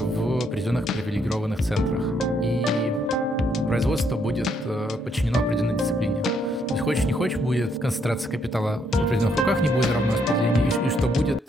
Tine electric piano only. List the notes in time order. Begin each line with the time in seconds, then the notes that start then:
Already playing: D#3 A3 C4 D4 D#4 A4 C5 D5
1.76 D3 A3 C4 A4
2.20 C4 C5
2.64 D4 D5
3.09 C4 C5
3.56 D3 A3 C4
5.35 D4 D5
5.79 C4 C5
6.24 A#3 A#4
6.69 D3 A3 C4
6.96 A3 A4
8.93 A#3 A#4
9.38 C4 C5
10.28 F3 C4 D4 A4 D5
10.72 A#3 A#4